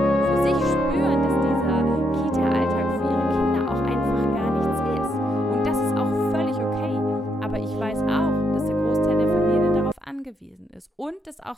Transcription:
0.00 0.17 C#2 medium
0.00 0.25 F3 soft
0.00 0.27 G#3 soft
0.00 0.25 C#4 soft
0.00 0.57 C#5 medium
0.26 0.77 C#2 medium
0.26 0.59 F3 soft
0.26 0.59 C#4 soft
0.26 0.60 F4 medium
0.59 0.93 F3 soft
0.59 0.94 C#4 soft
0.59 0.93 D#4 medium
0.59 0.92 C5 medium
0.92 1.54 D#2 medium
0.92 1.28 G3 soft
0.92 1.27 C#4 soft
0.92 1.28 C#4 soft
0.92 1.94 A#4 medium
1.28 1.62 G3 soft
1.28 1.65 C4 medium
1.28 1.62 C#4 soft
1.62 2.22 D#2 soft
1.62 1.96 G3 soft
1.62 1.96 A#3 soft
1.62 1.96 C#4 soft
1.97 2.30 G3 soft
1.97 2.31 C#4 soft
1.97 2.30 D#4 soft
2.30 2.91 F2 medium
2.30 2.64 G#3 soft
2.30 2.64 C4 medium
2.30 2.65 C4 soft
2.30 2.95 C5 medium
2.64 2.98 G#3 soft
2.64 3.01 G#3 soft
2.64 2.99 C4 soft
2.98 3.60 F2 soft
2.98 3.33 G#3 soft
2.98 3.33 C4 soft
2.98 3.35 C#4 soft
2.98 3.69 G#4 medium
3.34 3.67 G#3 soft
3.34 3.68 C4 soft
3.68 4.31 C#2 medium
3.68 4.02 A#3 soft
3.68 4.03 C#4 soft
3.68 4.39 F4 medium
4.03 4.40 G#3 soft
4.03 4.37 A#3 soft
4.03 4.38 C#4 soft
4.38 5.01 D#2 soft
4.38 4.75 G3 soft
4.38 4.72 A#3 soft
4.38 4.73 C#4 soft
4.38 5.08 G4 medium
4.73 5.07 A#3 soft
4.73 5.08 A#3 soft
4.73 5.08 C#4 soft
5.08 5.72 G#2 soft
5.08 5.43 G#3 soft
5.08 7.52 C4 soft
5.08 5.44 C4 soft
5.08 7.17 G#4 medium
5.44 5.79 G#3 soft
5.44 5.79 C4 soft
5.80 6.43 G#2 soft
5.80 6.14 G#3 soft
5.80 6.15 C4 soft
6.15 6.50 G#3 soft
6.15 6.50 C4 soft
6.51 7.13 G#2 soft
6.51 6.85 G#3 soft
6.51 6.87 C4 soft
6.87 7.21 G#3 soft
6.87 7.21 C4 soft
7.22 7.83 G#2 soft
7.22 7.56 G#3 soft
7.22 7.57 C4 soft
7.57 7.91 G#3 soft
7.57 7.92 C4 soft
7.90 9.92 G#1 soft
7.90 8.56 G#3 soft
7.90 8.62 C4 medium
7.90 8.45 C5 soft
7.90 8.55 D#5 soft
8.60 9.92 G#3 soft
8.60 9.31 D#4 medium
8.60 9.92 C5 soft
8.60 9.92 D#5 soft
9.30 9.80 F4 medium

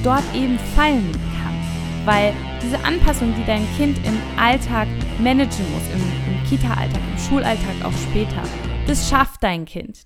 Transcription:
0.00 0.13 A1 loud
0.00 0.15 A2 medium
0.17 1.10 G1 medium
0.17 1.12 G2 medium
0.17 snare loud
0.17 open hi-hat medium
0.66 open hi-hat medium
1.13 2.06 E1 medium
1.13 2.08 E2 loud
1.13 kick loud
1.13 open hi-hat medium
1.62 open hi-hat medium
2.09 3.03 C2 medium
2.09 3.05 C3 loud
2.09 open hi-hat medium
2.14 snare loud
2.60 open hi-hat medium
3.06 4.00 F1 loud
3.06 4.02 F2 medium
3.06 kick loud
3.06 open hi-hat medium
3.57 open hi-hat medium
4.03 4.49 C2 medium
4.03 4.50 C3 loud
4.03 snare loud
4.03 open hi-hat medium
4.51 4.97 A#1 medium
4.51 4.99 A#2 loud
4.51 kick loud
4.51 open hi-hat medium
5.00 5.94 E1 medium
5.00 5.96 E2 loud
5.00 kick loud
5.00 open hi-hat medium
5.51 open hi-hat medium
5.96 6.90 C2 medium
5.96 6.92 C3 loud
5.96 open hi-hat medium
6.01 snare loud
6.47 open hi-hat medium
6.92 7.87 F1 loud
6.92 7.88 F2 medium
6.92 kick loud
6.92 open hi-hat medium
7.44 open hi-hat medium
7.89 8.36 C2 medium
7.89 8.37 C3 loud
7.89 open hi-hat medium
7.95 snare loud
8.38 8.85 A#1 medium
8.38 8.85 A#2 loud
8.43 snare medium
8.64 floor tom medium
8.87 9.25 E1 medium
8.87 9.25 E2 loud
8.87 kick loud
8.87 open hi-hat medium

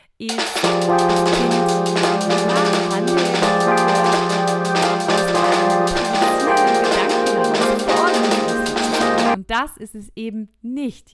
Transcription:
0.29 5.83 G#3 medium
0.29 5.83 F4 medium
0.29 5.83 D5 medium
0.29 9.35 G5 medium
0.29 closed hi-hat medium
0.38 snare soft
0.47 closed hi-hat medium
0.47 open hi-hat medium
0.55 snare soft
0.63 0.87 F3 medium
0.63 0.88 F4 medium
0.63 0.88 G4 medium
0.63 0.89 G#4 medium
0.63 0.89 D5 medium
0.63 snare loud
0.63 closed hi-hat medium
0.82 closed hi-hat medium
0.88 2.00 F3 medium
0.88 2.01 F4 medium
0.88 2.01 G4 medium
0.88 2.02 G#4 medium
0.93 2.03 G5 medium
0.98 closed hi-hat medium
1.09 snare soft
1.16 closed hi-hat medium
1.26 snare soft
1.26 closed hi-hat soft
1.33 snare loud
1.33 closed hi-hat medium
1.51 snare soft
1.51 closed hi-hat medium
1.69 closed hi-hat medium
1.86 closed hi-hat medium
1.96 snare soft
2.02 2.13 F3 medium
2.02 2.14 F4 medium
2.02 2.14 G4 medium
2.02 2.14 G#4 medium
2.02 2.14 F5 medium
2.02 snare loud
2.02 closed hi-hat medium
2.21 closed hi-hat medium
2.28 3.40 F3 medium
2.28 3.40 F4 medium
2.28 3.41 G4 medium
2.28 3.42 G#4 medium
2.28 snare soft
2.32 3.42 D5 medium
2.38 closed hi-hat medium
2.48 snare soft
2.56 snare soft
2.56 closed hi-hat medium
2.65 snare soft
2.65 closed hi-hat soft
2.73 snare loud
2.73 closed hi-hat medium
2.83 closed hi-hat soft
2.91 closed hi-hat medium
3.07 closed hi-hat medium
3.17 snare medium
3.25 closed hi-hat medium
3.25 open hi-hat medium
3.34 snare soft
3.42 3.65 F3 medium
3.42 3.67 F4 medium
3.42 3.67 G4 medium
3.42 3.68 G#4 medium
3.42 3.68 D5 medium
3.42 snare loud
3.42 closed hi-hat medium
3.60 closed hi-hat medium
3.67 4.79 F3 medium
3.67 4.80 F4 medium
3.67 4.80 G4 medium
3.67 4.81 G#4 medium
3.72 4.82 G5 medium
3.77 closed hi-hat medium
3.87 snare soft
3.95 closed hi-hat medium
4.04 snare soft
4.04 closed hi-hat soft
4.12 snare loud
4.12 closed hi-hat medium
4.29 snare soft
4.29 closed hi-hat medium
4.48 closed hi-hat medium
4.65 closed hi-hat medium
4.75 snare medium
4.81 4.92 F3 medium
4.81 4.93 F4 medium
4.81 4.93 G4 medium
4.81 4.93 G#4 medium
4.81 4.94 F5 medium
4.81 snare medium
4.81 closed hi-hat medium
5.00 closed hi-hat medium
5.08 5.33 F3 medium
5.08 5.33 F4 medium
5.08 5.33 G4 medium
5.08 5.34 G#4 medium
5.08 5.34 D5 medium
5.08 snare medium
5.17 closed hi-hat medium
5.27 snare soft
5.34 5.41 F3 medium
5.34 5.42 F4 medium
5.34 5.43 G4 medium
5.34 5.43 G#4 medium
5.34 5.43 C5 medium
5.34 snare soft
5.34 closed hi-hat medium
5.42 5.85 F3 medium
5.42 5.86 F4 medium
5.42 5.86 G4 medium
5.42 5.87 G#4 medium
5.42 snare soft
5.42 closed hi-hat soft
5.47 5.88 D5 medium
5.52 snare loud
5.52 closed hi-hat medium
5.62 closed hi-hat soft
5.70 closed hi-hat medium
5.87 9.35 G#3 medium
5.87 9.35 A#3 medium
5.87 9.35 D#4 medium
5.87 8.63 C5 medium
5.87 closed hi-hat medium
5.95 snare soft
6.04 closed hi-hat medium
6.04 open hi-hat medium
6.13 snare soft
6.21 6.46 A#3 medium
6.21 6.46 F4 medium
6.21 6.47 G4 medium
6.21 6.47 G#4 medium
6.21 6.47 C5 medium
6.21 6.47 D#5 medium
6.21 snare loud
6.21 closed hi-hat medium
6.40 closed hi-hat medium
6.47 7.59 A#3 medium
6.47 7.59 F4 medium
6.47 7.60 G4 medium
6.47 7.60 G#4 medium
6.51 7.61 C5 medium
6.51 7.61 G5 loud
6.57 closed hi-hat medium
6.66 snare soft
6.74 closed hi-hat medium
6.84 snare soft
6.84 closed hi-hat soft
6.91 snare loud
6.91 closed hi-hat medium
7.09 snare soft
7.09 closed hi-hat medium
7.26 closed hi-hat medium
7.44 closed hi-hat medium
7.54 snare soft
7.61 7.72 A#3 medium
7.61 7.72 F4 medium
7.61 7.72 G4 medium
7.61 7.73 G#4 medium
7.61 7.73 C5 medium
7.61 7.73 F5 medium
7.61 snare loud
7.61 closed hi-hat medium
7.79 closed hi-hat medium
7.86 8.98 A#3 medium
7.86 8.98 F4 medium
7.86 8.99 G4 medium
7.86 8.99 G#4 medium
7.86 9.00 C5 medium
7.86 snare soft
7.91 9.00 D#5 medium
7.96 closed hi-hat medium
8.06 snare soft
8.14 snare soft
8.14 closed hi-hat medium
8.23 snare soft
8.23 closed hi-hat soft
8.31 snare loud
8.31 closed hi-hat medium
8.41 closed hi-hat soft
8.48 closed hi-hat medium
8.66 9.35 A#4 medium
8.66 closed hi-hat medium
8.76 snare soft
8.83 closed hi-hat medium
8.83 open hi-hat medium
8.93 snare soft
9.00 9.24 A#3 medium
9.00 9.25 F4 medium
9.00 9.25 G4 medium
9.00 9.26 G#4 medium
9.00 9.26 C5 medium
9.00 9.26 D#5 medium
9.00 snare loud
9.00 closed hi-hat medium
9.18 snare medium
9.18 closed hi-hat medium
9.25 9.35 A#3 medium
9.25 9.35 F4 medium
9.25 9.35 G4 medium
9.25 9.35 G#4 medium
9.25 9.35 C5 medium
9.30 9.35 G5 loud

